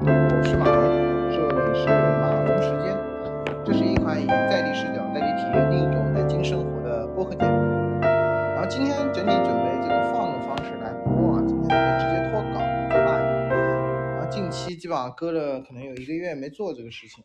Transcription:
0.00 3.66 D2 soft
0.00 1.84 D3 soft
0.07 3.68 C4 soft
0.07 0.64 F4 medium
0.07 0.65 A4 medium
0.07 1.55 C5 medium
0.07 0.62 E5 medium
0.66 2.44 F4 medium
0.66 1.87 A4 medium
0.66 1.60 D5 loud
1.56 1.63 C5 medium
1.85 3.68 D3 soft
1.85 3.69 A3 soft
1.85 2.46 A4 medium
1.85 2.47 C5 medium
1.85 2.45 E5 loud
2.46 3.65 A4 soft
2.46 3.65 C5 medium
2.46 3.34 E5 medium
3.67 5.52 A2 medium
3.67 5.53 G3 soft
3.67 5.52 C4 soft
3.72 5.55 D#4 medium
4.29 5.50 C5 medium
4.29 5.50 D#5 medium
4.29 5.18 G5 medium
5.21 5.51 F5 medium
5.53 7.41 D2 soft
5.53 7.39 D3 soft
5.53 7.41 C4 soft
5.53 6.15 F#4 soft
5.53 6.15 A4 medium
5.53 7.38 C5 medium
5.53 5.67 E5 medium
6.15 7.38 F#4 soft
6.15 7.38 A4 soft
6.15 7.05 D5 medium
7.40 11.10 G2 soft
7.40 11.10 D3 soft
7.40 11.11 A#3 soft
7.40 11.11 F4 soft
7.40 8.03 A#4 medium
7.40 8.96 D5 medium
7.40 7.54 F5 medium
8.02 9.26 A#4 medium
8.02 8.92 E5 medium
8.97 9.26 D5 medium
9.27 11.10 F3 soft
9.27 11.11 C4 soft
9.27 11.12 G4 soft
9.27 9.89 A#4 medium
9.27 9.89 D5 medium
9.27 9.84 F5 medium
9.90 11.08 A#4 medium
9.90 11.07 D5 soft
9.90 10.77 F5 medium
11.06 14.69 C2 soft
11.06 14.69 C3 soft
11.13 14.69 E3 medium
11.13 14.69 A#3 soft
11.70 12.93 A#4 medium
11.70 12.89 E5 medium
11.70 12.58 G5 loud
12.60 12.93 F5 medium
12.91 13.54 E5 medium
12.95 13.53 G4 medium
12.95 14.69 A#4 medium
13.50 14.38 C5 medium
13.55 14.69 E4 soft
13.55 14.69 G4 soft

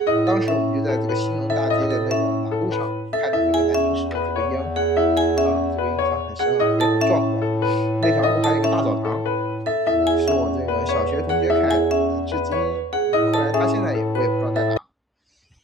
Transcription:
0.00 0.13 G#4 medium
0.00 0.13 F#5 medium
0.07 3.21 A2 medium
0.07 0.33 E4 medium
0.07 0.33 D#5 medium
0.27 0.54 A4 medium
0.48 0.74 C#4 medium
0.48 0.74 E5 medium
0.89 1.15 A4 medium
1.09 1.35 B4 medium
1.50 1.76 A4 medium
1.50 1.76 E5 medium
1.70 1.97 E4 medium
1.70 1.97 D#5 medium
1.91 2.17 A4 medium
2.11 2.37 C#4 medium
2.11 2.38 E5 medium
2.51 2.78 A4 medium
2.72 2.99 B4 medium
3.13 3.40 A4 medium
3.13 3.32 E5 medium
3.33 6.48 E2 medium
3.33 3.60 E4 medium
3.33 3.60 E5 medium
3.54 3.80 G#4 medium
3.54 3.80 G#5 medium
3.74 4.01 C#4 medium
3.74 4.01 E5 medium
4.15 4.42 B4 medium
4.36 4.62 C#5 medium
4.76 5.03 G#4 medium
4.76 5.03 F#5 medium
4.96 5.23 E4 medium
4.96 5.23 E5 medium
5.17 5.43 G#4 medium
5.17 5.44 G#5 medium
5.37 5.64 C#4 medium
5.37 5.64 E5 medium
5.78 6.05 B4 medium
5.99 6.25 C#5 medium
6.39 6.66 G#4 medium
6.39 6.66 F#5 medium
6.60 9.74 A2 medium
6.60 6.86 E4 medium
6.60 6.86 D#5 medium
6.80 7.07 A4 medium
6.80 7.07 A5 medium
7.01 7.27 C#4 medium
7.01 7.28 E5 medium
7.42 7.68 A4 medium
7.62 7.89 B4 medium
8.03 8.29 A4 medium
8.03 8.29 E5 medium
8.23 8.50 E4 medium
8.23 8.50 D#5 medium
8.43 8.70 A4 medium
8.43 8.70 A5 medium
8.64 8.90 C#4 medium
8.64 8.91 E5 medium
9.05 9.31 A4 medium
9.26 9.52 B4 medium
9.66 9.93 A4 medium
9.66 9.85 E5 medium
9.87 13.01 E2 medium
9.87 10.13 E4 medium
9.87 10.13 E5 medium
10.07 10.33 G#4 medium
10.07 10.33 G#5 medium
10.27 10.54 C#4 medium
10.27 10.54 E5 medium
10.68 10.95 B4 medium
10.89 11.15 B4 medium
10.89 11.15 C#5 medium
11.29 11.56 G#4 medium
11.29 11.56 F#5 medium
11.50 11.76 E4 medium
11.50 11.76 E5 medium
11.70 11.97 G#4 medium
11.70 11.97 G#5 medium
11.91 12.17 C#4 medium
11.91 12.17 E5 medium
12.32 12.58 B4 medium
12.52 12.78 B4 medium
12.52 12.78 C#5 medium
12.93 13.19 G#4 medium
12.93 13.19 F#5 medium
13.13 14.77 A2 medium
13.13 13.40 E4 medium
13.13 13.40 D#5 medium
13.33 13.60 A4 medium
13.33 13.60 A5 medium
13.54 13.80 C#4 medium
13.54 13.80 G#4 medium
13.54 13.80 E5 medium
13.95 14.21 A4 medium
14.15 14.42 B4 medium
14.56 14.77 A4 medium
14.56 14.77 E5 medium

